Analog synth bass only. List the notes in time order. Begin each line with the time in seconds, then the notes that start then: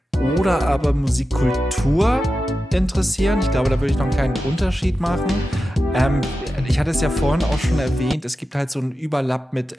0.13 B1
0.37 B1
0.60 B1
0.84 A1
1.07 B1
1.31 A1
1.54 B1
1.78 G1
2.01 A1
2.24 A1
2.48 A1
2.71 G1
2.95 A1
3.18 G1
3.42 A1
3.65 F#1
3.89 G1
4.12 G1
4.35 G1
4.59 F#1
4.82 G1
5.06 F#1
5.29 G1
5.53 F#1
5.76 E1
5.99 E1
6.23 E1
6.46 F#1
6.70 E1
6.93 E1
7.17 E1
7.40 A1
7.64 B1
7.87 B1